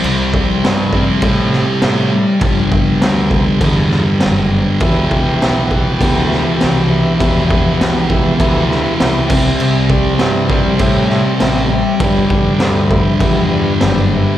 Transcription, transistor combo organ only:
\new Staff \with { instrumentName = "Transistor combo organ" } { \time 4/4 \key e \minor \tempo 4 = 100 r1 | r1 | <g' b' e''>8 <g' b' g''>8 <g' b' e''>8 <g' b' fis''>8 <g' b' g''>8 <g' b' e''>8 <g' b' g''>8 <g' b' e''>8 | <g' b' e''>8 <g' b' e''>8 <g' b' fis''>8 <g' b' e''>8 <g' b' e''>8 <g' b' e''>8 <g' b' e''>8 <g' c'' e''>8~ |
<g' c'' e''>8 <g' c'' d''>8 <g' c'' e''>8 <g' c'' d''>8 <g' c'' e''>8 <g' c'' e''>8 <g' c'' e''>8 <g' c'' e''>8 | <g' b' d''>8 <g' b' d''>8 <g' b' d''>8 <g' b' e''>8 <g' b' e''>8 <g' b' d''>8 <g' b' d''>8 <g' b' e''>8 | }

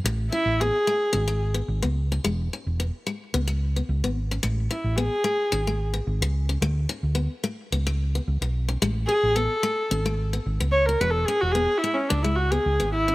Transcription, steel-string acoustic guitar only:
\new Staff \with { instrumentName = "Steel-string acoustic guitar" } { \time 4/4 \key a \major \tempo 4 = 110 r8 cis'8 b8 a8 cis'16 a8 b8 b8 cis'16 | gis8 cis'8 b8 gis8 b16 gis8 b8 b8 cis'16 | gis8 cis'8 b8 a8 cis'16 a8 b8 r8 cis'16 | a8 cis'8 b8 a8 b16 a8 b8 b8 cis'16 |
gis8 cis'8 b8 a8 cis'16 a8 b8 b8 cis'16 | gis8 cis'8 b8 gis8 r16 gis8 b8 b8 cis'16 | }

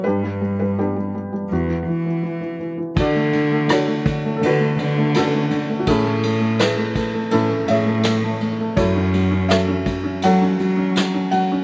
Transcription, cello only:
\new Staff \with { instrumentName = "Cello" } { \clef bass \time 4/4 \key d \lydian \tempo 4 = 82 g,2 e,8 e4. | d2 d8 d4. | a,2 a,8 a,4. | fis,2 fis8 fis4. | }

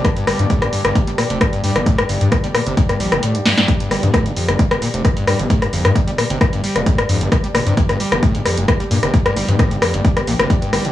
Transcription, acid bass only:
\new Staff \with { instrumentName = "Acid bass" } { \clef bass \time 4/4 \key g \minor \tempo 4 = 132 g,16 g,16 g16 bes,16 a,16 g,16 g,16 g,16 g,16 g16 bes,16 c16 g,16 g,16 g16 bes,16 | a,16 g,16 g,16 g,16 g,16 g16 bes,16 c16 g,16 g,16 g16 bes,16 a,16 g,16 g,16 g,16 | g,16 g,16 g16 bes,16 a,16 g,16 f,16 g,16 g,16 g16 bes,16 c16 g,16 g,16 g16 bes,16 | a,16 g,16 f,16 g,16 g,16 g16 bes,16 c16 g,16 g,16 g16 bes,16 a,16 g,16 f,16 g,16 |
g,16 g16 bes,16 c16 g,16 g,16 g16 bes,16 a,16 g,16 f,16 g,16 g,16 g16 bes,16 c16 | g,16 g,16 g16 bes,16 a,16 g,16 f,16 g,16 g,16 g16 bes,16 c16 g,16 g,16 g16 bes,16 | }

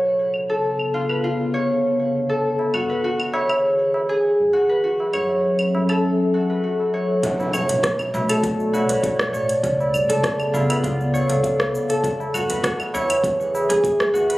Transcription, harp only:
\new Staff \with { instrumentName = "Harp" } { \time 4/4 \key cis \phrygian \tempo 4 = 100 r8. a'16 r8 eis'16 b'16 eis'16 r16 cis''16 r4 a'16 | r8 fis'16 b'16 fis'16 r16 cis''16 r4 gis'16 r8 fis'16 b'16 | fis'16 r16 cis''16 r4 a'16 r8 fis'16 b'16 fis'16 r16 cis''16 r16 | fis'16 r16 cis''16 r4 a'16 r8 fis'16 b'16 fis'16 r16 cis''16 r16 |
r8. a'16 r8 eis'16 b'16 eis'16 r16 cis''16 r4 a'16 | r8 fis'16 b'16 fis'16 r16 cis''16 r4 gis'16 r8 fis'16 b'16 | }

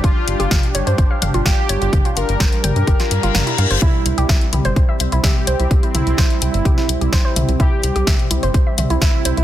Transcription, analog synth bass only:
\new Staff \with { instrumentName = "Analog synth bass" } { \clef bass \time 4/4 \key c \phrygian \tempo 4 = 127 g,,16 r16 g,,16 g,,16 g,,16 r16 g,,16 g,16 g,,16 r16 g,,16 g,,16 g,,16 r16 g,,16 g,,16 | g,,16 r16 g,,16 g,,16 g,,16 r16 g,,16 g,16 g,,16 r16 g,16 g,,16 g,,16 r16 g,16 g,,16 | c,16 r16 c,16 c,16 c,16 r16 c,16 g,,16 c,16 r16 c,16 c,16 c,16 r16 c,16 c,16 | c,16 r16 c,16 c,16 c,16 r16 c,16 g,,16 c,16 r16 c,16 c,16 c,16 r16 c,16 c,16 |
c,16 r16 c,16 c,16 c,16 r16 c,16 g,,16 c,16 r16 c,16 c,16 c,16 r16 c,16 c,16 | }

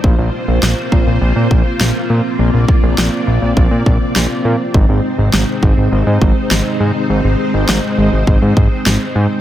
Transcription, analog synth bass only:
\new Staff \with { instrumentName = "Analog synth bass" } { \clef bass \time 4/4 \key bes \mixolydian \tempo 4 = 102 bes,,16 bes,,16 r16 bes,,16 bes,,16 r16 bes,,16 bes,,16 bes,,16 bes,16 bes,,16 r16 bes,,16 r16 bes,16 r16 | bes,,16 bes,,16 r16 bes,,16 bes,,16 r16 bes,,16 bes,,16 bes,,16 bes,16 bes,,16 r16 bes,,16 r16 bes,16 r16 | aes,,16 aes,,16 r16 aes,,16 aes,,16 r16 aes,,16 aes,,16 aes,,16 aes,16 aes,,16 r16 aes,,16 r16 aes,16 r16 | aes,,16 aes,,16 r16 aes,,16 aes,,16 r16 aes,,16 aes,,16 aes,,16 aes,16 aes,,16 r16 aes,,16 r16 aes,16 r16 | }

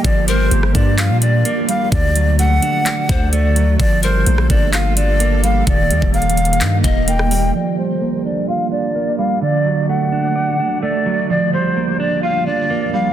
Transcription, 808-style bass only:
\new Staff \with { instrumentName = "808-style bass" } { \clef bass \time 4/4 \key g \minor \tempo 4 = 128 g,,4 g,,8 g,8. bes,8. r4 | d,4. r4 d,4. | g,,4 bes,,8 g,,2~ g,,8 | ees,,8 ees,16 ees,,4~ ees,,16 g,8 ees,,4. |
r1 | r1 | r1 | }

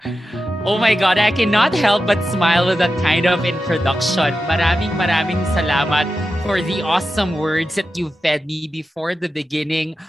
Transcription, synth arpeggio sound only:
\new Staff \with { instrumentName = "Synth arpeggio sound" } { \clef bass \time 4/4 \key b \major \tempo 4 = 108 b,16 r16 ais,16 fis,16 b,16 fis16 b,16 r16 ais,16 fis,16 b,16 fis16 b,16 r16 ais,16 fis,16 | b,16 fis16 b,16 r16 ais,16 fis,16 b,16 fis16 b,16 r16 ais,16 fis,16 b,16 fis16 b,16 r16 | fis,16 dis,16 gis,16 dis16 gis,16 r16 fis,16 dis,16 gis,16 dis16 gis,16 r16 fis,16 dis,16 gis,16 dis16 | gis,16 r16 fis,16 dis,16 gis,16 dis16 gis,16 r16 fis,16 dis,16 gis,16 gis,16 gis,16 r16 fis,16 gis,16 | }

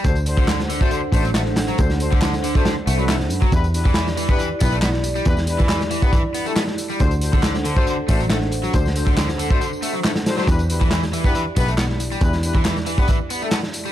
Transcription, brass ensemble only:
\new Staff \with { instrumentName = "Brass ensemble" } { \time 4/4 \key e \minor \tempo 4 = 138 <d' fis' a' c''>16 r16 <d' fis' a' c''>8 r8. <d' fis' a' c''>8 r16 <d' fis' a' c''>16 r4 r16 | <d' fis' a' c''>16 r16 <d' fis' a' c''>16 r4 <d' fis' a' c''>16 r8. <d' fis' a' b'>16 r4 | <d' e' g' b'>16 r16 <d' e' g' b'>8 r8. <d' e' g' b'>8 r16 <d' e' g' b'>16 r4 r16 | <d' e' g' b'>16 r16 <d' e' g' b'>16 r4 <d' e' g' b'>16 r8. <d' e' g' a'>16 r4 |
<d' fis' a' c''>16 r16 <d' fis' a' c''>8 r8. <d' fis' a' c''>8 r16 <d' fis' a' c''>16 r4 r16 | <d' fis' a' c''>16 r16 <d' fis' a' c''>16 r4 <d' fis' a' c''>16 r4. <d' fis' a' c''>16 <d' fis' a' c''>16 | <d' e' g' b'>16 r16 <d' e' g' b'>8 r8. <d' e' g' b'>8 r16 <d' e' g' b'>16 r4 r16 | <d' e' g' b'>16 r16 <d' e' g' b'>16 r4 <d' e' g' b'>16 r8. <d' e' g' a'>16 r4 | }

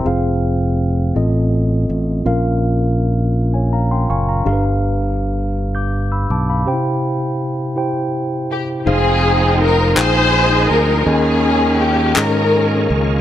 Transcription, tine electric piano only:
<<
  \new Staff \with { instrumentName = "Tine electric piano" } { \time 6/8 \key c \phrygian \tempo 4. = 54 << { <c'' g''>16 r2 r8. | r4. r16 <des'' aes''>16 <f'' bes''>16 <g'' c'''>16 <f'' aes'' des'''>16 <f'' bes''>16~ | <f'' bes''>16 r4. <d''' g'''>8 <b'' e'''>16 <a'' d'''>16 <f'' b''>16~ | <f'' b''>16 r2 r8. |
\key f \minor r2. | r2. | } \\ { <c' f' aes' f''>4 r8 <c' f' a' ees''>4 r8 | <des' f' bes' f''>4 r2 | <d' g' a' b' f''>4 r2 | <des' e' g' c'' g''>4 r8 <e' g' c'' g''>4 r8 |
<ees' aes' c'' f''>4 r8 <ees' aes' c'' g''>4 r8 | <des' aes' bes' ees''>4 r8 <des' aes' bes' ees''>4 r8 | } >> }
  \new Staff \with { instrumentName = "Tine electric piano" } { \clef bass \time 6/8 \key c \phrygian r4. a,4. | bes,4. r4. | g,4. r4. | c4. r4. |
\key f \minor r2. | ees4. r4. | }
>>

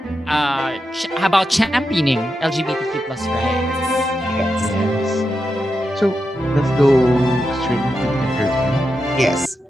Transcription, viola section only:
\new Staff \with { instrumentName = "Viola section" } { \time 3/4 \key c \major \tempo 4 = 115 r4 b'4 b'4 | r4 a'4 a'4 | c''4 c''4 c''4 | g'4 g'4 g'8 r8 |
<e e'>8 <g c'>8 <e e'>8 <g c'>8 <e e'>8 <g c'>8 | <d d'>8 <f c'>8 <d d'>8 <f c'>8 <d d'>8 <f c'>8 | }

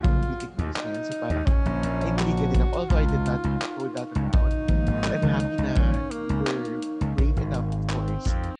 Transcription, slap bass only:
\new Staff \with { instrumentName = "Slap bass" } { \clef bass \time 4/4 \key des \major \tempo 4 = 84 r8. ees,16 r8. ees,16 r16 bes,,16 bes,,4 r8 | des,8 r16 des,16 r8. des,16 r8. aes,,16 r16 des,16 r16 des,16 | r8. des,16 r8. des,16 r16 aes,,4 r16 f,16 r16 | }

